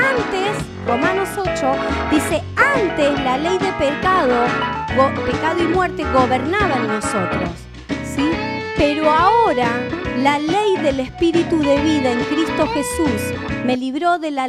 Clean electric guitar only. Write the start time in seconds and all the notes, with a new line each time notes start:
0.03 muted clean electric guitar stroke
0.17 muted clean electric guitar stroke
0.45 B2 D#3 A3 C#4
0.62 muted clean electric guitar stroke
0.88 muted clean electric guitar stroke
1.03 F#3 A#3 E4 G#4
1.31 muted clean electric guitar stroke
1.46 F#3 A#3 E4 G#4
1.89 muted clean electric guitar stroke
2.16 F#3 A#3 E4 G#4
2.32 muted clean electric guitar stroke
2.60 muted clean electric guitar stroke
2.74 F#3 A#3 E4 G#4
3.03 muted clean electric guitar stroke
3.17 F#3 A#3 E4 G#4
3.61 muted clean electric guitar stroke
3.88 F#3 A#3 E4 G#4
4.03 muted clean electric guitar stroke
4.31 muted clean electric guitar stroke
4.46 B2 A3 C#4 D#4
4.74 muted clean electric guitar stroke
4.89 B2 A3 C#4 D#4
5.17 muted clean electric guitar stroke
5.32 muted clean electric guitar stroke
5.60 B2 A3 C#4 D#4
5.76 muted clean electric guitar stroke
6.02 muted clean electric guitar stroke
6.17 B2 A3 C#4 D#4
6.46 muted clean electric guitar stroke
6.60 B2 A3 C#4 D#4
6.88 muted clean electric guitar stroke
7.03 muted clean electric guitar stroke
7.31 B2 A3 C#4 D#4
7.46 muted clean electric guitar stroke
7.74 muted clean electric guitar stroke
7.89 B2 A3 C#4 D#4
8.17 muted clean electric guitar stroke
8.31 B2 A3 C#4 D#4
8.59 muted clean electric guitar stroke
8.74 muted clean electric guitar stroke
9.02 B2 A3 C#4 D#4
9.45 muted clean electric guitar stroke
9.61 B2 A3 C#4 D#4
9.89 muted clean electric guitar stroke
10.04 B2 A3 C#4 D#4
10.32 muted clean electric guitar stroke
10.47 muted clean electric guitar stroke
10.75 B2 A3 C#4 D#4
10.91 muted clean electric guitar stroke
11.18 muted clean electric guitar stroke
11.33 B2 A3 C#4 D#4
11.61 muted clean electric guitar stroke
11.76 B2 A3 C#4 D#4
12.04 muted clean electric guitar stroke
12.19 muted clean electric guitar stroke
12.47 B2 A3 C#4 D#4
12.62 muted clean electric guitar stroke
12.91 muted clean electric guitar stroke
13.06 B2 A3 C#4 D#4
13.33 muted clean electric guitar stroke
13.49 B2 A3 C#4 D#4